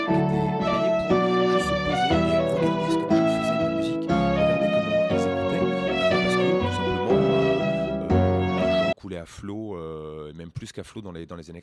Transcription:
0.07 D2 D3 F#3 A3 D4 E4 A4
0.58 C#2 F#3 A3 D4 E4 E5
0.67 D5
0.76 E5
1.09 B1 B2 F#3 B3 D4 F#4 D5
1.59 D2 F#3 B3 D4 F#4
1.88 F#5
2.09 E2 B2 E3 G3 B3 E4 E5
2.36 C#5
2.59 B1 E3 G3 B3 E4 B4
2.87 E3 G3 B3 E4
3.09 A1 A2 E3 A3 C#4 E4 E5
3.58 B1 E3 A3 C#4 E4
4.09 C#2 C#3 F3 G#3 C#4 F4 C#5
4.35 D#5
4.59 D#2 F3 G#3 C#4 F4 D#5
5.09 F#2 C#3 F#3 A#3 C#4 F#4 C#5
5.60 C#2 F#3 A#3 C#4 F#4
5.88 F#3 A#3 C#4 F#4 E5
6.10 B1 B2 F#3 B3 D4 F#4 D5
6.39 C#5
6.60 F#2 F#3 B3 D4 F#4 B4
6.86 B3 D4 F#4
7.09 C#2 C#3 E3 G3 C#4 G4 E5
7.58 C#2 E3 G3 C#4 G4
7.87 G3 C#4 G4
8.09 F#2 C#3 F#3 A#3 C#4 F#4 C#5
8.39 C#5
8.60 E2 F#3 A#3 C#4 F#4 E5
8.87 C#2 F#3 A#3 C#4 F#4

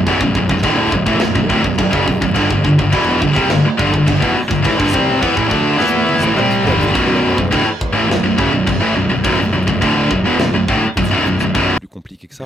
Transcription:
0.06 B0 B1 F#2, kick, china
0.21 B0 B1 F#2, kick
0.35 B0 B1 F#2, kick
0.49 B0 B1 F#2, kick
0.63 D1 D2 A2 D3, kick, china
0.92 B0 B1 F#2, kick
1.06 A1 A2 E3, kick
1.20 B0 B1 F#2, snare, china
1.35 B0 B1 F#2, kick
1.49 D1 D2 A2, kick
1.63 B0 B1 F#2, kick
1.78 B0 B1 F#2, kick, china
1.91 F#1 F#2 C#3, kick
2.05 B0 B1 F#2, kick
2.21 B0 B1 F#2, kick
2.35 G1 G2 D3, kick, china
2.50 G1 G2 D3, kick
2.64 G1 G2 D3, kick
2.79 G1 G2 D3, kick
2.92 E1 E2 B2 E3, kick, china
3.21 G1 G2 D3, kick
3.35 C2 C3 G3, kick
3.49 G1 G2 D3, snare, china
3.63 muted picked electric bass stroke, muted distorted electric guitar stroke, muted overdriven electric guitar stroke
3.78 G1 G2 D3, kick
3.92 G1 G2 D3, kick
4.06 G1 G2 D3, kick, china
4.20 E1 E2 B2, kick
4.36 muted distorted electric guitar stroke, muted picked electric bass stroke, muted overdriven electric guitar stroke
4.48 G1 G2 D3, kick
4.62 A1 A2 E3, kick, china
4.77 G1 G2 D3, kick
4.93 C2 C3 G3 C4, kick
5.20 E2 E3 B3, kick, china
5.34 A1 A2 E3, kick
5.48 D2 D3 A3 D4, kick
5.52 D3
5.77 E2 E3 B3 E4, snare
6.09 high tom
6.21 A1 A2 E3, high tom
6.35 C2 C3 G3 C4, mid tom
6.65 G1 G2 D3 G3, floor tom
6.81 floor tom
6.93 B0 B1 F#2 B2, kick, crash
7.36 B0 B1 F#2, kick
7.51 D1 D2 A2, kick, crash
7.65 muted picked electric bass stroke, muted distorted electric guitar stroke, muted overdriven electric guitar stroke
7.81 kick
7.93 A1 A2 E3
8.07 B0 B1 F#2, crash
8.11 snare
8.22 B0 B1 F#2
8.38 F#1 F#2 C#3, kick
8.51 B0 B1 F#2
8.66 B0 B1 F#2, kick, crash
8.79 A1 A2 E3
8.94 B0 B1 F#2
9.09 B0 B1 F#2
9.24 B0 B1 F#2, kick, crash
9.36 B0 B1 F#2
9.50 B0 B1 F#2
9.67 B0 B1 F#2, kick
9.81 D1 D2 A2 D3, kick, crash
10.11 B0 B1 F#2, kick
10.22 E1 E2 B2
10.37 B0 B1, snare, crash
10.41 F#2
10.51 B0 B1 F#2
10.68 D1 D2 A2, kick
10.80 muted picked electric bass stroke, muted distorted electric guitar stroke, muted overdriven electric guitar stroke
10.97 B0 B1 F#2, kick, crash
11.10 B0 B1 F#2
11.23 B0 B1 F#2
11.40 B0 B1 F#2
11.55 B0 B1 F#2 B2, kick, crash

